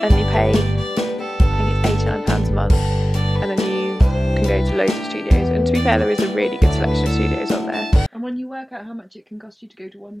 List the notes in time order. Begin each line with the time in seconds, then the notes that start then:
Already playing: G3 C4 D4 E4
0.00 D5
0.10 G1 G2 D3 G3 B3 D4 G4, kick, closed hi-hat
0.34 B4
0.53 G3 B3 D4 G4 D5, snare, closed hi-hat
0.76 D5
0.96 G3 B3 D4 G4 B4, snare, closed hi-hat
1.18 G3 B3 D4 G4 A4
1.40 G1 G3 B3 D4 A4, kick, closed hi-hat
1.83 G3 B3 D4 A4, snare, closed hi-hat
2.06 B3 D4 A4
2.26 A1 G3 B3 D4 A4, snare, closed hi-hat
2.49 G1
2.70 G1 G3 B3 D4 A4, kick, crash
3.13 G3 B3 D4 A4 D5, closed hi-hat
3.36 B4
3.57 G3 B3 D4 A4 D5, snare, closed hi-hat
4.00 C2 C3 E3 G3 D4 G4 C5, kick, closed hi-hat
4.43 E3 G3 D4 G4 B4, closed hi-hat
4.67 G4
4.86 E3 G3 D4 G4, snare, closed hi-hat
5.30 E2 B2 E3 G3 B3 G4, kick, closed hi-hat
5.75 E3 G3 B3 G4 D5, closed hi-hat
5.96 E3 G3 B3 G4 D5
6.18 E3 G3 B3 G4, snare, closed hi-hat
6.41 B4
6.62 D2 D3 F#3 A3 D4 E4 D5, kick, closed hi-hat
6.85 B4
7.06 F#3 A3 D4 E4 A4, closed hi-hat
7.49 F#3 A3 D4 E4, snare, closed hi-hat
7.72 A5
7.93 G1 G3 B3 D4 A4 G5, kick, crash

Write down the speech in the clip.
and you pay. I think it's eighty nine pounds a month, and then you can go to loads of studios. And to be fair, there is a really good selection of studios on there. And when you work out how much it can cost you to go to one